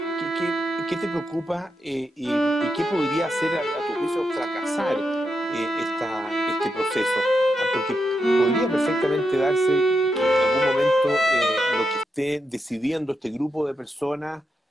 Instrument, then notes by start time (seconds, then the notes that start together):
viola
0.03 E4
2.26 D4
2.61 E4
2.78 G#4
2.95 A4
3.29 B4
3.62 A4
3.79 G#4
3.95 F4
4.30 E4
4.63 D4
4.79 C4
4.96 D4
5.28 E4
6.28 E4
6.60 G#4
6.77 A4
6.93 B4
7.25 C5
7.56 B4
7.74 A4
7.89 G4
8.21 A#3 F#4
8.54 E4
8.70 D4
8.86 E4
9.01 G4
9.18 F#4
10.15 C4 A4
10.62 B4
10.77 C5
11.10 E5
11.41 D#5
11.58 B4
11.74 A4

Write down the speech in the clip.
¿Qué, qué, te preocupa eh, y, qué podría hacer, a, tu juicio, fracasar eh, esta, este proceso? Ah, porque podría perfectamente darse que en algún momento lo que esté decidiendo este grupo de personas